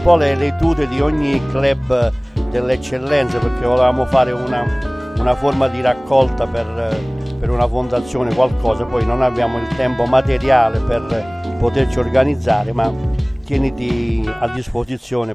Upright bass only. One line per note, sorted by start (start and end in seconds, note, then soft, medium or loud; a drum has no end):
0.00 0.60 F2 loud
0.63 1.16 E2 loud
1.18 muted upright bass stroke soft
1.33 1.85 C2 loud
1.88 muted upright bass stroke soft
2.02 2.69 D2 loud
2.72 3.39 D#2 medium
3.43 4.09 D2 loud
4.12 4.78 C#2 loud
4.83 5.35 D#2 medium
5.37 muted upright bass stroke soft
5.52 5.85 F2 medium
5.87 6.20 F2 medium
6.22 6.88 E2 loud
6.92 7.58 C2 medium
7.61 8.31 D2 medium
8.31 8.64 A1 medium
8.66 8.99 D#2 medium
9.01 9.67 D2 loud
9.71 10.37 C#2 medium
10.40 11.06 D#2 medium
11.09 11.76 F2 loud
11.80 12.46 E2 loud
12.49 13.16 C2 medium
13.19 13.85 D2 loud
13.89 14.22 C#2 loud
14.24 14.57 D#2 medium